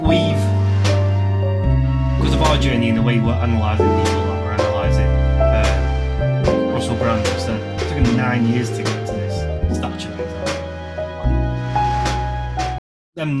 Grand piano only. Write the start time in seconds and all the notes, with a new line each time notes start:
0.06 F3 A3 A#3 E5
0.11 D4
0.89 D5
1.42 C#5
2.19 G3 A#3 C#4 E4
3.79 G3 A3 D4 A4
3.84 E4
4.59 C5
5.40 E5
6.21 D5
6.40 G3 A3
6.48 C4 D#4 C5
7.01 C5
7.25 B4
7.81 A4
8.05 A3 D4
8.47 F4
8.69 G4
8.90 A4
9.09 C5
9.29 D5
9.49 D#5
9.69 F#3 G#3 B3 D#4
10.19 B4
10.42 C#5
10.98 D#5
11.26 B3 C#4 E4
11.75 G#5
12.57 F#5